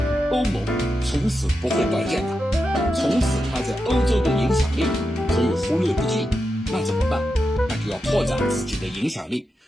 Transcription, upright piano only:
0.67 1.12 A3 medium
0.67 1.12 B3 medium
0.67 1.12 D4 medium
0.67 1.12 F4 medium
1.70 2.15 G3 medium
1.70 2.15 A3 medium
1.70 2.15 D4 medium
1.70 2.15 E4 medium
2.74 2.86 G3 medium
2.74 2.86 A3 medium
2.74 2.86 D4 medium
2.74 2.86 E4 medium
3.22 3.41 G3 medium
3.22 3.41 B3 soft
3.22 3.41 C4 medium
3.22 3.41 D4 soft
3.22 3.41 E4 medium
3.91 4.24 G3 medium
3.91 4.25 B3 medium
3.91 4.25 C4 medium
3.91 4.24 D4 medium
3.91 4.25 G4 medium
4.25 4.44 G3 medium
4.25 4.44 A3 medium
4.25 4.44 A#3 medium
4.25 4.44 D4 medium
4.25 4.45 E4 medium
4.81 5.26 G3 medium
4.81 5.26 A3 medium
4.81 5.26 A#3 medium
4.81 5.26 D4 medium
4.81 5.26 E4 medium
5.28 5.48 G3 medium
5.28 5.48 A3 medium
5.28 5.48 B3 medium
5.28 5.48 C4 medium
5.28 5.48 E4 medium
5.97 6.32 G3 medium
5.97 6.32 A3 medium
5.97 6.32 B3 soft
5.97 6.32 E4 medium
8.38 8.58 G3 medium
8.38 8.58 A3 medium
8.38 8.58 B3 medium
8.38 8.58 D4 soft
8.38 8.58 F4 medium

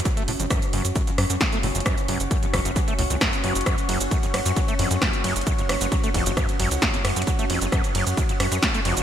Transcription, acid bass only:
0.05 0.09 F#3 medium
0.17 0.23 A3 medium
0.28 0.32 A2 loud
0.40 0.46 F2 medium
0.50 0.60 F#2 loud
0.73 0.83 F#2 loud
0.96 1.02 F#2 medium
1.07 1.11 F2 medium
1.18 1.25 F#2 medium
1.30 1.36 F#2 medium
1.41 1.45 F#3 medium
1.52 1.58 A3 medium
1.63 1.67 A2 loud
1.75 1.81 F2 medium
1.86 1.96 F#2 loud
2.08 2.18 F#2 loud
2.31 2.37 F#2 medium
2.43 2.46 F2 medium
2.54 2.60 F#2 medium
2.65 2.71 F#2 medium
2.76 2.80 F#3 medium
2.88 2.94 A3 medium
2.99 3.02 A2 loud
3.10 3.16 F2 medium
3.21 3.31 F#2 loud
3.44 3.53 F#2 loud
3.66 3.76 F#2 loud
3.89 3.99 F#2 loud
4.11 4.18 F#2 medium
4.23 4.27 F2 medium
4.34 4.40 F#2 medium
4.46 4.52 F#2 medium
4.56 4.60 F#3 medium
4.68 4.74 A3 medium
4.79 4.89 F2 loud
4.91 4.97 F2 medium
5.02 5.11 F#2 loud
5.24 5.34 F#2 loud
5.47 5.53 F#2 medium
5.58 5.62 F2 medium
5.69 5.76 F#2 medium
5.81 5.87 F#2 medium
5.92 5.96 F#3 medium
6.04 6.10 A3 medium
6.14 6.24 F2 loud
6.26 6.32 F2 medium
6.37 6.47 F#2 loud
6.59 6.69 F#2 loud
6.82 6.89 F#2 medium
6.94 6.97 F2 medium
7.05 7.11 F#2 medium
7.16 7.22 F#2 medium
7.27 7.31 F#3 medium
7.39 7.45 A3 medium
7.50 7.59 F2 loud
7.61 7.67 F2 medium
7.72 7.82 F#2 loud
7.95 8.05 F#2 loud
8.17 8.24 F#2 medium
8.29 8.33 F2 medium
8.40 8.46 F#2 medium
8.52 8.58 F#2 medium
8.63 8.66 F#3 medium
8.74 8.80 A3 medium
8.85 8.95 F2 loud
8.97 9.03 F2 medium

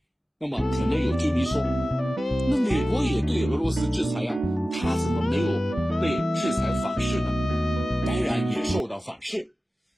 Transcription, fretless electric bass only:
0.58 1.11 C2 medium
1.11 1.42 E2 medium
1.51 1.82 C2 medium
1.91 2.11 C3 medium
2.31 2.51 C2 medium
2.71 3.24 B1 medium
3.24 3.55 D#2 medium
3.64 3.95 B1 medium
4.03 4.24 B2 medium
4.43 4.64 F#2 medium
4.83 5.37 E2 medium
5.37 5.68 G2 medium
5.77 6.08 E2 medium
6.18 6.38 E3 medium
6.57 6.78 C2 medium
6.97 7.50 B1 medium
7.50 7.81 D#2 medium
7.90 8.21 B1 medium
8.30 8.50 B2 medium
8.69 8.80 F#2 medium

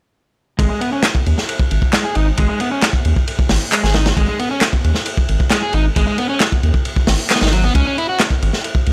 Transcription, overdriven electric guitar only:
0.59 0.69 G#3 medium
0.70 0.79 G#3 medium
0.81 0.90 B3 medium
0.92 1.01 C#4 medium
1.93 2.02 G#3 loud
2.04 2.14 G#4 medium
2.15 2.26 D#4 medium
2.38 2.48 G#3 medium
2.49 2.58 G#3 medium
2.60 2.69 B3 medium
2.71 2.80 C#4 medium
3.72 3.81 G#3 loud
3.83 3.93 G#4 medium
3.94 4.05 D#4 medium
4.17 4.28 G#3 medium
4.29 4.37 G#3 medium
4.39 4.48 B3 medium
4.51 4.59 C#4 medium
5.51 5.60 G#3 loud
5.63 5.73 G#4 medium
5.74 5.84 D#4 medium
5.96 6.06 G#3 medium
6.07 6.16 G#3 medium
6.18 6.27 B3 medium
6.29 6.38 C#4 medium
7.30 7.39 B3 loud
7.41 7.50 D#4 loud
7.52 7.63 F#3 medium
7.64 7.75 B3 medium
7.75 7.86 C#4 medium
7.87 7.95 C#4 medium
7.98 8.06 E4 medium
8.09 8.18 F#4 medium

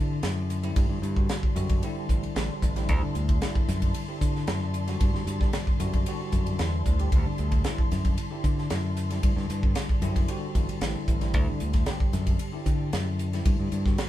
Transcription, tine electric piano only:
0.00 0.58 D3 medium
0.00 0.59 C4 medium
0.00 0.59 E4 medium
0.00 0.58 G4 medium
0.63 1.13 D3 medium
0.63 1.13 G3 medium
0.63 1.14 C4 medium
0.63 1.14 E4 medium
1.15 1.53 D3 medium
1.15 1.53 G3 medium
1.15 1.54 C4 medium
1.15 1.54 F#4 medium
1.55 1.81 D3 medium
1.55 1.81 G3 medium
1.55 1.81 C4 medium
1.55 1.81 F#4 medium
1.82 2.32 D3 medium
1.82 2.33 G3 medium
1.82 2.33 C4 medium
1.82 2.33 E4 loud
2.35 2.73 D3 medium
2.35 2.73 G3 medium
2.35 2.74 C4 medium
2.35 2.74 D4 medium
2.76 3.38 D3 medium
2.76 3.38 G3 medium
2.76 3.38 C4 medium
2.76 3.39 E4 medium
3.41 4.04 D3 medium
3.41 4.04 G3 medium
3.41 4.05 C4 medium
3.41 4.05 E4 medium
4.08 4.82 D3 medium
4.08 4.83 C4 medium
4.08 4.83 E4 medium
4.08 4.83 G4 medium
4.87 5.37 D3 medium
4.87 5.37 G3 medium
4.87 5.38 C4 medium
4.87 5.38 F#4 medium
5.40 5.77 D3 medium
5.40 5.77 G3 medium
5.40 5.78 C4 medium
5.40 5.78 D4 medium
5.79 6.04 D3 medium
5.79 6.05 G3 medium
5.79 6.05 C4 medium
5.79 6.05 F#4 medium
6.06 6.56 D3 medium
6.06 6.56 G3 medium
6.06 6.57 C4 medium
6.06 6.57 F#4 loud
6.58 6.96 D3 medium
6.58 6.97 G3 medium
6.58 6.97 C4 medium
6.58 6.97 E4 medium
6.99 7.61 D3 medium
6.99 7.61 G3 medium
6.99 7.61 C4 medium
6.99 7.62 G4 medium
7.64 8.27 D3 medium
7.64 8.27 G3 medium
7.64 8.27 C4 medium
7.64 8.28 E4 medium
8.31 9.05 D3 medium
8.31 9.06 C4 medium
8.31 9.06 E4 medium
8.31 9.05 G4 medium
9.10 9.59 D3 medium
9.10 9.60 G3 medium
9.10 9.60 C4 medium
9.10 9.61 E4 medium
9.62 10.00 D3 medium
9.62 10.00 G3 medium
9.62 10.00 C4 medium
9.62 10.01 D4 medium
10.02 10.27 D3 medium
10.02 10.27 G3 medium
10.02 10.28 C4 medium
10.02 10.28 E4 medium
10.28 10.78 D3 medium
10.28 10.78 G3 medium
10.28 10.79 C4 medium
10.28 10.79 F#4 medium
10.80 11.18 D3 medium
10.80 11.19 G3 medium
10.80 11.19 C4 medium
10.80 11.19 E4 medium
11.21 11.83 D3 medium
11.21 11.83 G3 medium
11.21 11.84 C4 medium
11.21 11.84 E4 medium
11.87 12.49 D3 medium
11.87 12.49 G3 medium
11.87 12.50 C4 medium
11.87 12.50 G4 medium
12.52 13.27 D3 medium
12.52 13.28 C4 medium
12.52 13.28 E4 medium
12.52 13.28 G4 medium
13.33 13.82 D3 medium
13.33 13.83 G3 medium
13.33 13.83 C4 medium
13.33 13.83 E4 medium
13.85 14.08 D3 medium
13.85 14.08 G3 medium
13.85 14.08 C4 medium
13.85 14.08 F#4 medium

